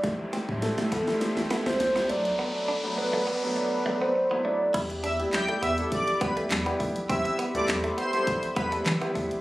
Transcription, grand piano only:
X:1
M:4/4
L:1/16
Q:1/4=102
K:Em
V:1 name="Grand piano"
[G,A,CE]2 z [G,A,CE]3 z [G,A,CE]2 z [G,A,CE]2 z [G,A,CE] [F,A,B,D]2- | [F,A,B,D]2 z [F,A,B,D]3 z [F,A,B,D]2 z [F,A,B,D]2 z [F,A,B,E]2 z | [G,B,DEG]2 z [G,B,DEG]3 z [G,B,DEA]2 z [G,B,DEG]2 z [G,B,DEG]2 z | [G,B,CEG]2 z [G,B,CEA]3 z [G,B,CEA]2 z [G,B,CEA]2 z [G,B,CEG]2 z |]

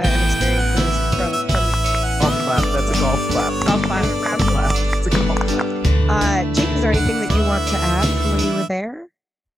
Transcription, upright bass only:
X:1
M:4/4
L:1/8
Q:1/4=83
K:Amix
V:1 name="Upright bass" clef=bass
A,,, A,,,3 A,,,3 G,,,- | G,,, G,,,3 G,,,4 | D,, D,,3 D,,4 |]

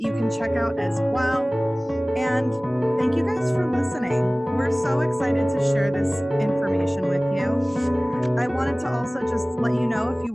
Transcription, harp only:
X:1
M:7/4
L:1/8
Q:1/4=164
K:A
V:1 name="Harp"
C A C2 G C G C A2 C A B,2 | B, A B,2 F B, F B, A2 B, A B,2 | C A C2 F C A C A2 C A B,2 | B, A B,2 F B, F B, A2 B, A B,2 |]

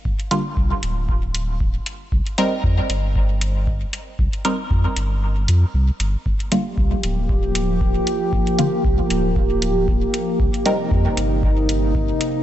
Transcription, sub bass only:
X:1
M:4/4
L:1/8
Q:"Swing 16ths" 1/4=116
K:Gm
V:1 name="Sub bass" clef=bass
G,,, z C,, D,,,4 z | C,, z F,, G,,,4 z | C,, z F,, G,,,2 F,, C,, G,,, | G,,, z C,, D,,,4 z |
G,,, z C,, D,,,4 z | C,, z F,, G,,,4 z |]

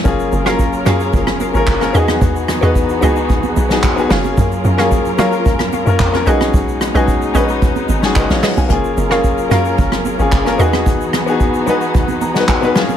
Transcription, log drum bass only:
X:1
M:4/4
L:1/16
Q:1/4=111
K:F#
V:1 name="Log drum bass" clef=bass
F,,,2 F,,,4 F,,2 F,,,3 G,,, F,,,2 =E,,2 | =E,,3 E,,3 C,,4 B,,,4 F,,,2 | F,,2 F,,4 F,2 F,,3 F,, E,,2 B,,,2 | B,,,3 B,,,3 A,,,4 G,,,2 F,,, A,,, z B,,, |
F,,,2 F,,,4 F,,2 F,,,3 G,,, F,,,2 =E,,2 | z16 |]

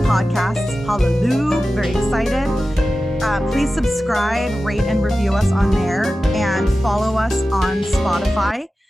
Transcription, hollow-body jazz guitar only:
X:1
M:3/4
L:1/8
Q:"Swing" 1/4=190
K:Fm
V:1 name="Hollow-body jazz guitar"
c2 f e B2 | =B2 =e =d G2 | A2 d c B c- | c4 B2 |
_c2 f e B2 | c2 f =e G2 | A2 d c2 G- | G4 G2 |
A2 d c e c |]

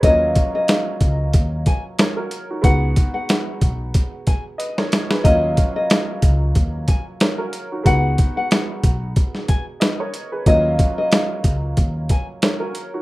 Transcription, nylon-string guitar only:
X:1
M:4/4
L:1/16
Q:"Swing 16ths" 1/4=92
K:Ebm
V:1 name="Nylon-string guitar"
e3 e4- e z2 a z4 z | g3 g4- g z2 a z4 z | e3 e4- e z2 a z4 z | g3 g4- g z2 a z4 z |
e3 e4- e z2 a z4 z |]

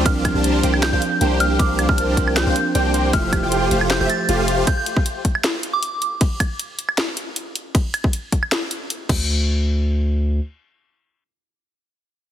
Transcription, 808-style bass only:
X:1
M:4/4
L:1/16
Q:1/4=156
K:F
V:1 name="808-style bass" clef=bass
C,,3 C,,3 C,,3 C,, z2 C,,4 | C,,3 C,,3 C,,3 C,, z2 C,,4 | F,,,3 F,,,3 F,,,3 F,,, z2 F,,,4 | z16 |
z16 | z12 z2 D,,2- | D,,12 z4 | z16 |]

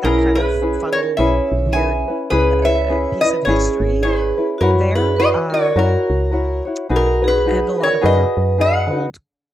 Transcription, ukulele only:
X:1
M:4/4
L:1/8
Q:"Swing" 1/4=105
K:B
V:1 name="Ukulele"
[CEGB] [CEB] [CEGB]2 [CEGB]2 [CEGB] [CEB] | [CEGB] [CEB] [CEGB] [CEB] [CEGB]2 [CEGB] [CEB] | [EFBc] [EFc] [EFBc] [EFc] [EFAc]2 [EFAc] [EFc] | [DFGB] [DFB] [DFGB] [DFB] [DFGB]2 [DFGB] [DFB] |]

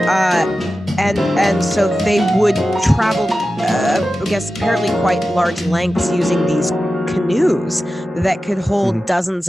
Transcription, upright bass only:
X:1
M:4/4
L:1/8
Q:"Swing" 1/4=208
K:Ebdor
V:1 name="Upright bass" clef=bass
E,,3 D,, G,,4 | E,, z F,,2 G,,2 A,,2 | B,,2 G,,2 E,,2 D,, z | B,,,2 A,,,2 G,,,2 A,,,2 |
B,,,2 F,,2 G,,2 F,,2 | E,, E,,6- E,,- | E,,8 |]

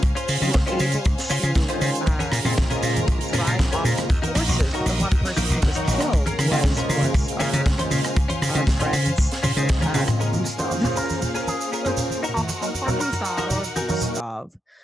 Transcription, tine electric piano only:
X:1
M:4/4
L:1/16
Q:1/4=118
K:Bbm
V:1 name="Tine electric piano"
z3 [E,A,CDF] z [E,A,CDF] z6 z [E,A,DFc]3 | z3 [D,A,B,CF]2 [D,A,B,Fc]8 [D,A,B,Fc]3 | z3 [E,G,B,EG] z [E,G,B,EG] z6 z [E,G,B,EG]3 | z3 [D,A,B,CF]2 [D,A,B,Fc]8 [D,A,B,Fc]3 |
z3 [E,A,CDF] z [E,A,CDF] z4 z [E,A,DAc]3 [D,A,B,CF]2- | [D,A,B,CF]2 z [B,DFAc]2 [B,DFAc]8 [B,DFAc]3 | z3 [G,B,EGB] z [G,B,EGB] z6 z [G,B,EGB]3 |]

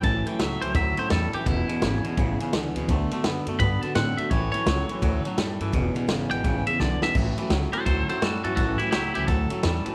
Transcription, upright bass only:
X:1
M:4/4
L:1/8
Q:"Swing" 1/4=169
K:A
V:1 name="Upright bass" clef=bass
A,,, z C,, C,, D,, z E,, z | E,,, z G,,, z A,,, z C,, D,, | D,, z F,, F,, =G,, z A,, z | A,,, z C,, z D,, z F,, =G,, |
E,,, z G,,, G,,, A,,, z B,,, z | A,,, z C,, z D,, z F,, =G,, | A,,, z C,, C,, D,, z E,, z |]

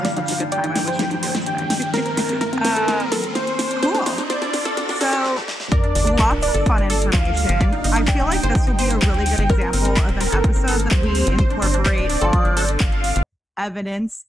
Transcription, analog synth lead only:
X:1
M:4/4
L:1/8
Q:1/4=127
K:Gm
V:1 name="Analog synth lead"
f2 g4 g2 | B3 B3 c2- | c2 d4 z2 | d3 d3 f2- |
f2 g4 g2 | B3 B3 c2- | c2 d4 f2 |]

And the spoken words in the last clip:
like such a good time. I wish we could do it today. um, cool. So, lots of fun information. I feel like this will be a really good example of an episode that we incorporate our evidence,